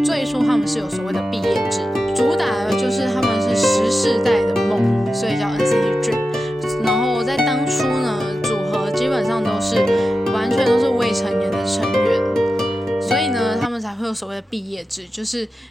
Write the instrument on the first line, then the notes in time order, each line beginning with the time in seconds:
nylon-string guitar
Already playing: D3 D4 F#4
0.12 D4
0.41 D4
0.63 D#3
0.92 F#3
1.14 G2 D5
1.42 G3 A#4
1.56 A4
1.65 G4
1.95 G4
2.19 A#4
2.46 G4
2.69 G3 D5
3.00 G4
3.22 G2 D5
3.51 G3
3.63 C5
3.75 G4
4.03 A#4
4.26 A#4
4.56 G4
4.77 A#2
5.06 C3
5.29 D3 F#5
5.59 F#4 C5
5.71 A#4
5.82 F#4
6.12 A4
6.34 D5
6.63 F#4
6.84 F#4 F#5
7.15 D5
7.37 D3 F#5
7.67 F#4
7.79 D#5
7.90 A4
8.20 D5
8.44 D5
8.74 A4
8.94 F#4
9.24 A4
9.45 G2 D5
9.74 G3 C5
9.87 A#4
9.98 G3
10.26 G4
10.51 A#4
10.57 C5
10.66 A#4
10.80 G3
11.01 G3 D5
11.31 A#4
11.52 G2 D5
11.82 G3 D5
11.94 C5
12.05 A#4
12.36 A#4
12.59 D5
12.87 A#4
13.08 G3 F#5
13.38 A#4
13.61 D3 F#5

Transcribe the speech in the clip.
最初他们是有所谓的毕业制，主打的就是他们是十世代的梦，所以叫 NCT Dream。然后在当初呢，组合基本上都是完全都是未成年的成员，所以呢，他们才会有所谓的毕业制，就是